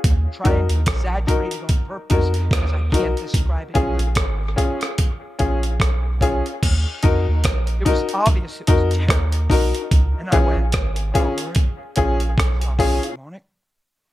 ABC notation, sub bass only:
X:1
M:4/4
L:1/16
Q:"Swing 16ths" 1/4=73
K:Ebm
V:1 name="Sub bass" clef=bass
E,, z F,, E,, B,,,2 z4 F,,2 E,,2 C,, z | D,, z C,, B,,, A,,,2 z4 B,,,2 C,,3 z | E,, z F,, E,, B,,,2 z4 F,,2 E,,2 C,, z | D,, z C,, B,,, A,,,2 z4 B,,,2 C,,3 z |]